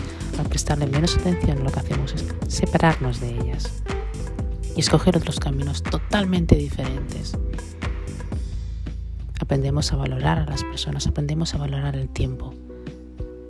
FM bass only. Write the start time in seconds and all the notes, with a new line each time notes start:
0.21 G1
0.45 A1
0.83 A2
1.19 E2
1.56 E2
1.93 B1
2.17 E2
2.42 D2
2.79 D1
3.16 G1
3.53 G1
3.89 D1
4.14 G1
4.39 A1
4.76 A2
5.12 E2
5.50 E2
5.86 B1
6.11 E2
6.35 D2
6.73 D1
7.09 G1
7.47 D1
7.83 D1
8.07 G1
8.32 A1